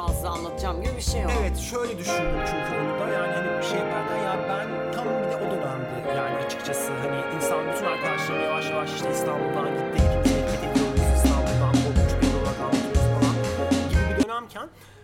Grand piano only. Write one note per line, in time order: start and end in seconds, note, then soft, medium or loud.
0.06 0.81 D#3 medium
0.06 0.35 A#3 medium
0.06 0.35 D#4 medium
0.06 0.35 G4 medium
0.06 0.36 C#5 medium
0.45 0.88 A#3 medium
0.45 0.88 D#4 medium
0.45 0.89 G4 medium
0.45 0.89 C5 medium
1.06 1.81 C3 medium
1.06 1.25 A#3 medium
1.06 1.26 E4 medium
1.06 1.26 G4 medium
1.06 1.26 C5 medium
1.33 1.56 A#3 medium
1.33 1.57 E4 medium
1.33 1.55 G4 medium
1.33 1.57 A#4 medium
1.57 1.84 G4 soft
1.57 1.83 E5 medium
1.84 2.32 E4 soft
1.84 2.05 C5 medium
2.05 2.80 G#2 medium
2.05 2.24 G#3 medium
2.05 2.25 C4 medium
2.05 2.25 D#4 medium
2.05 2.25 F4 medium
2.05 2.25 C5 medium
2.32 2.56 G#3 medium
2.32 2.56 C4 medium
2.32 2.56 D#4 medium
2.32 2.57 F4 medium
2.32 2.57 G4 medium
2.69 2.95 G#3 medium
2.69 2.95 C4 medium
2.69 2.95 D#4 medium
2.69 2.95 F4 medium
2.69 2.96 C5 medium
3.04 3.33 G#3 medium
3.04 3.33 C4 medium
3.04 3.33 D#4 medium
3.04 3.33 F4 medium
3.04 3.34 C5 medium
3.43 3.60 G#3 medium
3.43 3.60 C4 medium
3.43 3.60 D#4 medium
3.43 3.60 F4 medium
3.43 3.61 C5 medium
3.69 3.94 G#3 medium
3.69 3.94 C4 medium
3.69 3.94 D#4 medium
3.69 3.95 F4 medium
3.69 3.95 G#4 medium
4.05 4.24 A3 medium
4.05 4.24 C4 medium
4.05 4.24 D#4 medium
4.05 4.24 F4 medium
4.05 4.25 C5 medium
4.33 4.55 A3 medium
4.33 4.55 C4 medium
4.33 4.55 D#4 medium
4.33 4.56 F4 medium
4.33 4.56 C5 medium
4.68 4.93 A3 medium
4.68 4.93 C4 medium
4.68 4.94 D#4 medium
4.68 4.94 F4 medium
4.68 4.94 C5 medium
5.04 5.32 A3 loud
5.04 5.32 C4 medium
5.04 5.32 D#4 medium
5.04 5.32 F4 medium
5.04 5.33 C5 loud
5.42 5.58 A3 medium
5.42 5.58 C4 medium
5.42 5.53 D#4 medium
5.42 5.54 F4 medium
5.42 5.52 C5 loud
5.54 5.81 D#4 medium
5.54 5.80 C5 medium
5.83 6.29 G4 medium
5.83 6.29 D#5 medium
6.03 6.22 A#3 medium
6.03 6.22 C#4 medium
6.03 6.22 F4 medium
6.03 6.22 G#4 medium
6.03 6.23 C#5 medium
6.30 6.53 A#3 medium
6.30 6.53 C#4 medium
6.30 6.53 F4 medium
6.30 6.54 G#4 medium
6.30 6.54 C#5 medium
6.66 6.91 A#3 medium
6.66 6.91 C#4 medium
6.66 6.91 F4 medium
6.66 6.91 G#4 medium
6.66 6.92 C#5 medium
7.01 7.29 A#3 medium
7.01 7.30 C#4 medium
7.01 7.30 F4 medium
7.01 7.30 G#4 medium
7.01 7.30 C#5 medium
7.40 7.56 A#3 medium
7.40 7.56 C#4 medium
7.40 7.56 F4 medium
7.40 7.57 G#4 medium
7.40 7.57 C#5 loud
7.65 7.90 A#3 medium
7.65 7.90 C#4 medium
7.65 7.91 F4 medium
7.65 7.91 G#4 medium
7.65 7.91 C#5 medium
8.00 8.74 D#3 medium
8.00 8.19 A#3 medium
8.00 8.19 C#4 medium
8.00 8.20 D#4 medium
8.00 8.20 G4 medium
8.00 8.20 C#5 medium
8.28 8.50 A#3 medium
8.28 8.51 C#4 medium
8.28 8.50 D#4 medium
8.28 8.51 G4 medium
8.28 8.51 C#5 medium
8.63 8.88 A#3 medium
8.63 8.89 C#4 medium
8.63 8.89 D#4 medium
8.63 8.89 G4 medium
8.63 8.89 D#5 medium
8.99 9.73 C3 medium
8.99 9.27 A#3 medium
8.99 9.27 C4 medium
8.99 9.27 E4 medium
8.99 9.28 G4 medium
8.99 9.28 C5 loud
9.37 9.53 A#3 medium
9.37 9.53 C4 medium
9.37 9.54 E4 medium
9.37 9.54 G4 medium
9.37 9.54 A#4 loud
9.61 9.87 A#3 medium
9.61 9.87 C4 medium
9.61 9.87 E4 medium
9.61 9.87 G4 medium
9.61 9.88 A#4 loud
9.96 10.16 G#3 medium
9.96 10.16 C4 medium
9.96 10.17 D#4 medium
9.96 10.17 F4 medium
9.96 10.17 C5 loud
10.24 10.47 G#3 medium
10.24 10.48 C4 medium
10.24 10.48 D#4 medium
10.24 10.48 F4 medium
10.24 10.48 C5 loud
10.61 10.86 G#3 medium
10.61 10.86 C4 medium
10.61 10.86 D#4 medium
10.61 10.86 F4 medium
10.61 10.87 G#4 loud
10.96 11.24 G#3 loud
10.96 11.25 C4 medium
10.96 11.25 D#4 medium
10.96 11.25 F4 medium
10.96 11.25 G#4 loud
11.35 11.51 G#3 medium
11.35 11.51 C4 medium
11.35 11.52 D#4 medium
11.35 11.52 F4 medium
11.35 11.47 D#5 loud
11.48 11.73 C5 medium
11.48 11.73 G#5 medium
11.75 11.95 G#4 medium
11.75 12.22 F5 medium
11.96 12.14 A#3 medium
11.96 12.14 C#4 medium
11.96 12.15 F4 medium
11.96 12.15 G#4 medium
11.96 12.15 C#5 medium
12.22 12.45 A#3 medium
12.22 12.45 C#4 medium
12.22 12.45 F4 medium
12.22 12.46 G#4 medium
12.22 12.46 C5 medium
12.58 12.83 A#3 loud
12.58 12.83 C#4 medium
12.58 12.84 F4 medium
12.58 12.84 G#4 medium
12.58 12.84 D#5 loud
12.94 13.22 A#3 medium
12.94 13.22 C#4 medium
12.94 13.22 F4 medium
12.94 13.23 G#4 medium
12.94 13.23 C#5 loud
13.33 13.49 A#3 medium
13.33 13.49 C#4 medium
13.33 13.49 F4 medium
13.33 13.49 G#4 medium
13.33 13.50 C5 loud
13.57 13.82 A#3 medium
13.57 13.82 C#4 medium
13.57 13.82 F4 medium
13.57 13.83 G#4 medium
13.57 13.83 C#5 loud
13.92 14.23 D#3 medium
13.92 14.11 D#4 medium
13.92 14.11 G#4 medium
13.92 14.12 C5 medium
14.20 14.23 D#4 medium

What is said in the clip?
an size anlatacağım gibi bir şey o. Evet şöyle düşündüm çünkü onu da yani hani şey yaparken ya ben tam bir de o dönemdi yani açıkçası hani insan bütün arkadaşlarım yavaş yavaş işte İstanbul'dan gitti hepimiz nefret ediyoruz Evet. İstanbul'dan korkunç bir yer olarak anlatıyoruz falan gibi bir dönemken